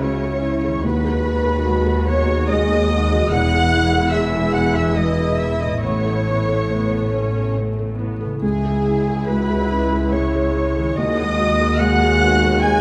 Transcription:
Already playing: C#2 C#3 G#3 C#4 E4 G#4 E5
0.01 G#3 F#4 C#5 C#6
0.24 G#4
0.42 E4
0.64 D#3 G#4
0.71 G#3
0.76 B3
0.80 D#4 F#4
0.84 D#2 G#3 F#4 B4 B5
1.04 G#4
1.25 F#4
1.45 G#4
1.67 G#3
1.87 G#4
2.07 B3 C#5 C#6
2.28 G#4
2.48 G#3 G#4 D#5 D#6
2.70 G#4
2.90 F#4
3.12 E3 G#4
3.17 G#3
3.22 B3
3.26 E1 E4
3.30 E2 E4 F#5 F#6
3.54 G#4
3.74 E4
3.94 G#4
4.11 G#4 E5 E6
4.15 G#3
4.35 G#4
4.53 B3 F#5 F#6
4.74 G#4 E5 E6
4.96 G#3 B4 D#5 D#6
5.20 G#4
5.37 E5 E6
5.42 E4
5.60 A2 G#4 D#5 D#6
5.68 A3
5.73 B3
5.77 A2 E4 C#6
5.81 A1 B3 A4 C#5
6.05 A4
6.27 E4
6.48 A4
6.68 A3 B3
6.93 A4
7.12 B3 C#4
7.36 A4
7.55 A3
7.79 A4
7.98 B3 E4
8.21 A4
8.25 C#3
8.29 G#3
8.34 C#4
8.38 E4 G#4 G#5
8.42 C#2 G#3 E4 G#4
8.64 G#4
8.87 E4
9.08 G#4
9.26 G#3 F#4 B4 B5
9.50 G#4
9.71 C#4 E4
9.93 G#4
10.12 G#3 C#5 C#6
10.35 G#4
10.55 E4
10.76 D#3 G#4
10.83 G#3
10.88 B3
10.92 F#4 D#5
10.96 D#2 D#4 F#4 D#5 D#6
11.20 G#4
11.37 F#4
11.61 G#4
11.78 G#3 G#4 F#5 F#6
12.02 G#4
12.23 B3
12.44 G#4
12.61 G#3 G#4 G#5 G#6

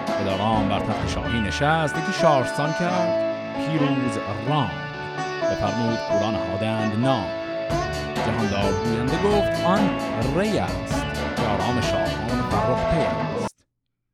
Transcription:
Already playing: A2 E3 A3 C#4 E4 A4
0.06 A3 E4, snare, closed hi-hat
0.29 C#4 D4, closed hi-hat
0.53 A3 C#4, kick, snare
0.64 high tom
0.75 A2 C#4, mid tom
0.89 snare
0.98 A1 A4, floor tom
1.11 kick
1.21 D3 D4 F#4 A4 D5 F#5
1.45 D4
1.68 F#4
1.92 D4 F#4
2.15 A4
2.19 E4
2.38 D4 F#4
2.61 D4
2.84 A2 E4 C#5 E5 A5
3.08 C#4
3.31 E4
3.54 C#4
3.77 C#4 A4
3.99 E4
4.23 C#4
4.46 D3 D4 D5 F#5 A5
4.70 D4
4.93 F#4
5.15 D4 F#4
5.39 E4 A4
5.63 D4 F#4
5.86 D4
6.08 A2 E4 C#5 E5
6.33 C#4
6.55 E4
6.78 C#4 F#4
7.01 E4 A4
7.24 E4
7.48 C#4
7.69 D2 D3 F#4 D5 F#5, kick, closed hi-hat
7.93 D4, closed hi-hat
8.15 D2 F#4, snare, closed hi-hat
8.38 D4 G4, closed hi-hat
8.49 F#2
8.61 A4, kick, closed hi-hat
8.83 D2 F#4, closed hi-hat
9.06 D4, kick, snare, closed hi-hat
9.10 F#4
9.19 E2
9.29 A1 A2 E4 C#5 E5, kick, closed hi-hat
9.52 C#4 E4, closed hi-hat
9.74 A1 C#4 E4, snare, closed hi-hat
9.98 C#4, snare, closed hi-hat
10.10 A2
10.21 A4, kick, closed hi-hat
10.44 E4, closed hi-hat
10.56 F#2
10.68 C#4, kick, closed hi-hat
10.90 D2 D3 D4 A4 D5 F#5, kick, closed hi-hat
11.14 D4, snare, closed hi-hat
11.36 D2 F#4, snare, closed hi-hat
11.60 D4 F#4, closed hi-hat
11.71 F#2
11.82 E4 A4, kick, closed hi-hat
12.05 D2 D4 F#4, closed hi-hat
12.28 B3 D4, kick, closed hi-hat
12.40 B1
12.51 A1 A2 A3 C#5 E5, kick, closed hi-hat
12.73 C#4, snare
12.87 snare
12.97 A1 E4, snare
13.08 high tom
13.19 C#4, high tom
13.27 G3
13.32 A2, mid tom
13.42 A4, mid tom

